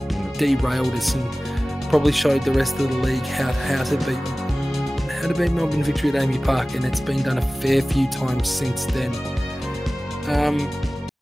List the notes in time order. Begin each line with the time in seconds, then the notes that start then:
Already playing: F3 G#3 C#4 F4 G#4 F5
0.10 G#4, kick, snare, closed hi-hat
0.23 C#2, closed hi-hat
0.35 C#2, closed hi-hat
0.47 C#2, closed hi-hat
0.59 F#1 F#3 A#3 C#4 F#4 A#4, kick, closed hi-hat
0.72 F#1, closed hi-hat
0.84 F#1, closed hi-hat
0.96 F#1, closed hi-hat
1.08 F#1 C#5, kick, snare, closed hi-hat
1.20 F#1, closed hi-hat
1.32 F#1 A#4, closed hi-hat
1.45 F#1 A#3 C#4 F#4 A#4, closed hi-hat
1.57 F#1 F#4, kick, closed hi-hat
1.69 F#1, closed hi-hat
1.81 C#2, closed hi-hat
1.92 F#1, closed hi-hat
2.05 F#1, kick, snare, closed hi-hat
2.18 F#1, closed hi-hat
2.30 F#1, closed hi-hat
2.42 F#1, closed hi-hat
2.54 F#1 A#3 C#4 F#4 A#4 C5, kick, closed hi-hat, noise sweep
2.67 F#1, closed hi-hat
2.79 F#1, closed hi-hat
2.91 F#1, closed hi-hat
3.03 F#1, kick, snare, closed hi-hat
3.15 F#1, closed hi-hat
3.27 F#1, snare, closed hi-hat
3.39 F#1 A#3 C#4 F#4 D#5, closed hi-hat
3.52 F#1, kick, closed hi-hat
3.64 F#2, closed hi-hat
3.76 F#1, closed hi-hat
3.88 F#2, closed hi-hat
4.00 C#2 F#4, snare, closed hi-hat
4.13 F#2, closed hi-hat
4.25 F#1 A#3 C#4 F#4 A#4, closed hi-hat
4.37 F#2, closed hi-hat
4.49 C#2 F3 G#3 C#4 F4 G#4 C#5, kick, closed hi-hat, crash
4.62 C#2, closed hi-hat
4.74 C#2, closed hi-hat
4.86 C#2, closed hi-hat
4.98 C#2 C5, kick, snare, closed hi-hat
5.10 C#2, closed hi-hat
5.23 C#2 C#5, closed hi-hat
5.35 C#2 C#4 F4 G#4 C#5, closed hi-hat
5.47 C#2 C#5, kick, closed hi-hat
5.59 C#2, closed hi-hat
5.71 G#1 A#4, closed hi-hat
5.84 C#2, closed hi-hat
5.95 C#2, kick, snare, closed hi-hat
6.08 C#2, closed hi-hat
6.20 C#2, closed hi-hat
6.32 C#2, closed hi-hat
6.44 C#2 C#4 F4 G#4 C#5, kick, closed hi-hat
6.57 C#2, closed hi-hat
6.69 C#2, closed hi-hat
6.81 C#2, closed hi-hat
6.93 C#2, kick, snare, closed hi-hat
7.06 C#2, closed hi-hat
7.18 C#2, snare, closed hi-hat
7.30 C#2 C#4 F4 G#4 F5, closed hi-hat
7.42 C#2, kick, closed hi-hat
7.55 C#2, closed hi-hat
7.66 G#1, closed hi-hat
7.79 C#2, closed hi-hat
7.91 C#2 G#4, kick, snare, closed hi-hat
8.03 C#2, closed hi-hat
8.15 C#2, closed hi-hat
8.28 C#2, closed hi-hat
8.40 F#1 F#3 A#3 C#4 F#4 A#4, kick, closed hi-hat
8.51 F#1, closed hi-hat
8.64 F#1, closed hi-hat
8.76 F#1, closed hi-hat
8.88 F#1 C#5, kick, snare, closed hi-hat
9.01 F#1, closed hi-hat
9.13 F#1 D#5, closed hi-hat
9.25 F#1 A#3 C#4 F#4 A#4, closed hi-hat
9.37 F#1 D#5, kick, closed hi-hat
9.50 F#1, closed hi-hat
9.62 C#2 C5, closed hi-hat
9.74 F#1, closed hi-hat
9.86 F#1, kick, snare, closed hi-hat
9.98 F#1, closed hi-hat
10.11 F#1, closed hi-hat
10.23 F#1, closed hi-hat
10.35 F#1 A#3 C#4 F#4 A#4, kick, closed hi-hat
10.47 F#1, closed hi-hat
10.59 F#1, closed hi-hat
10.71 F#1, closed hi-hat
10.83 F#1, kick, snare, closed hi-hat
10.96 F#1, closed hi-hat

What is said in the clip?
Mm. derailed us and probably showed the rest of the league how how to beat mm, how to beat Melbourne victory at AAMI Park, and it's been done a fair few times since then. Um,